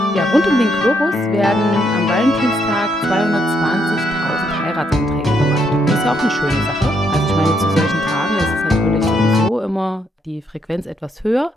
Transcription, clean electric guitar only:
0.00 1.12 G3 medium
0.00 1.13 A3 medium
0.18 0.80 G4 medium
0.50 1.13 D4 medium
0.81 1.13 G4 medium
1.13 2.71 A2 medium
1.45 3.33 E3 medium
1.76 3.02 A3 medium
2.09 2.72 E4 medium
2.40 3.03 C#4 medium
2.72 3.97 E4 medium
3.03 4.61 E2 medium
3.33 4.92 E3 medium
3.66 4.92 G3 medium
3.98 4.59 E4 medium
4.28 4.92 B3 medium
4.60 4.92 E4 medium
4.92 6.50 D3 medium
5.25 6.80 F#3 medium
5.56 6.84 A3 medium
5.87 6.48 E4 medium
6.19 6.82 D4 medium
6.49 6.81 E4 medium
6.81 7.12 G3 medium
7.13 8.71 G3 medium
7.44 9.33 A3 medium
7.76 8.37 G4 medium
8.07 8.71 D4 medium
8.38 8.70 G4 medium
8.70 9.49 A2 medium
9.02 9.49 E3 medium
9.33 9.49 A3 medium

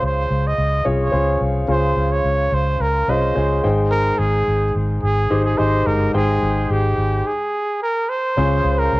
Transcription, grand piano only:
0.00 0.26 C#3 soft
0.00 0.47 C#4 medium
0.00 0.47 F4 medium
0.00 0.47 G#4 medium
0.00 0.47 C5 medium
0.85 1.10 C#4 medium
0.85 1.10 F4 soft
0.85 1.10 G#4 soft
0.85 1.10 C#5 medium
1.12 1.63 C#4 medium
1.12 1.63 F4 soft
1.12 1.63 G#4 medium
1.12 1.63 C5 medium
1.68 2.48 C#3 medium
1.68 2.69 C#4 medium
1.68 2.69 F4 medium
1.68 2.69 G#4 soft
3.09 3.34 C#4 medium
3.09 3.34 F4 medium
3.09 3.34 G#4 medium
3.09 3.34 D#5 medium
3.35 3.64 C#4 medium
3.35 3.64 F4 soft
3.35 3.63 G#4 medium
3.35 3.63 C5 medium
3.64 4.43 G#2 medium
3.64 4.64 D#4 medium
3.64 4.64 G#4 medium
3.64 4.64 C5 medium
3.64 4.64 G5 medium
5.30 5.56 D#4 medium
5.30 5.56 G4 medium
5.30 5.56 G#4 medium
5.30 5.56 C5 medium
5.58 6.09 D#4 medium
5.58 6.09 G4 medium
5.58 6.09 G#4 medium
5.58 6.09 D#5 medium
5.87 6.67 G#2 soft
6.15 7.15 G#3 medium
6.15 7.15 D#4 medium
6.15 7.15 C5 medium
6.15 7.15 G5 medium
8.37 9.00 C#3 medium
8.37 9.00 C#4 medium
8.37 9.00 F4 medium
8.37 9.00 G#4 medium
8.37 9.00 C5 medium

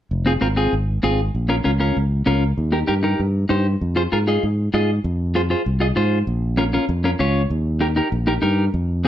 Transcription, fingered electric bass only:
0.11 0.36 F1 medium
0.42 0.67 G#1 medium
0.73 0.97 G#1 medium
1.04 1.28 G#1 medium
1.35 1.59 A#1 medium
1.65 1.90 C#2 medium
1.96 2.21 C#2 medium
2.27 2.52 C#2 medium
2.58 2.82 D#2 medium
2.89 3.13 G2 medium
3.19 3.44 G2 medium
3.50 3.75 G2 medium
3.81 4.06 F2 medium
4.12 4.37 G#2 medium
4.43 4.68 G#2 medium
4.74 4.98 G#2 medium
5.04 5.54 F2 medium
5.66 5.91 C2 medium
5.97 6.21 G#2 medium
6.27 6.76 A#1 medium
6.89 7.13 F2 loud
7.20 7.44 C#2 loud
7.50 8.00 D#2 medium
8.12 8.37 A#1 medium
8.43 8.68 G2 loud
8.74 9.07 F2 loud

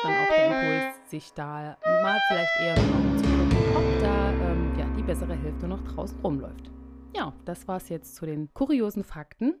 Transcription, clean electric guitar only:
2.77 3.19 C#3 medium
2.77 3.19 G#3 medium
3.23 3.49 C#3 medium
3.23 3.49 G#3 medium
3.50 8.07 C3 medium
3.50 8.08 A#3 loud
3.50 8.08 E4 loud
3.50 8.09 A4 loud

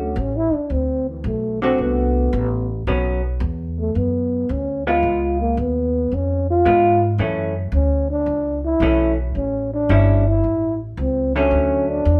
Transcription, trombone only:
0.02 0.22 A3 medium
0.20 0.38 C#4 medium
0.37 0.56 E4 loud
0.55 0.74 D4 medium
0.73 1.09 C4 medium
1.10 1.26 E3 soft
1.27 1.63 A3 medium
1.63 1.82 C4 medium
1.81 2.71 B3 medium
3.79 3.99 A3 medium
3.98 4.52 B3 medium
4.51 4.87 C#4 medium
4.87 5.41 F4 medium
5.41 5.62 A#3 medium
5.60 6.16 B3 medium
6.15 6.50 C#4 medium
6.51 7.16 F4 medium
7.75 8.08 C#4 medium
8.11 8.61 D4 medium
8.66 9.15 E4 loud
9.37 9.70 C#4 medium
9.74 10.23 D4 medium
10.28 10.78 E4 medium
11.00 11.33 C4 medium
11.36 11.91 C#4 medium
11.90 12.19 D4 medium

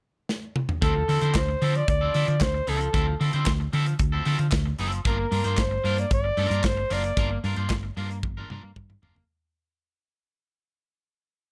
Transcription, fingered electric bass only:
0.82 1.01 D2 medium
1.09 1.18 D3 loud
1.22 1.36 D3 medium
1.35 1.54 D2 medium
1.62 1.81 D3 loud
1.88 2.08 D2 medium
2.15 2.24 D3 medium
2.28 2.42 D3 loud
2.41 2.60 D2 medium
2.68 2.87 C#2 medium
2.94 3.13 D2 loud
3.21 3.30 D3 loud
3.34 3.43 D3 medium
3.47 3.66 D2 medium
3.73 3.93 D3 loud
4.00 4.19 D2 loud
4.26 4.36 D3 medium
4.39 4.49 D3 medium
4.52 4.72 D2 medium
4.79 4.98 F#1 medium
5.05 5.25 G1 loud
5.32 5.41 G2 loud
5.45 5.55 G2 loud
5.58 5.77 G1 medium
5.84 6.04 G2 medium
6.11 6.30 G1 medium
6.37 6.47 G2 medium
6.50 6.60 G2 loud
6.64 6.83 G1 medium
6.91 7.10 F#1 medium
7.17 7.36 G1 loud
7.44 7.53 G2 loud
7.57 7.67 G2 medium
7.70 7.89 G1 loud
7.97 8.25 G2 loud
8.23 8.43 G1 medium
8.51 8.60 G2 loud
8.63 8.73 G2 medium
8.76 8.96 G2 loud
9.03 9.22 F#1 medium

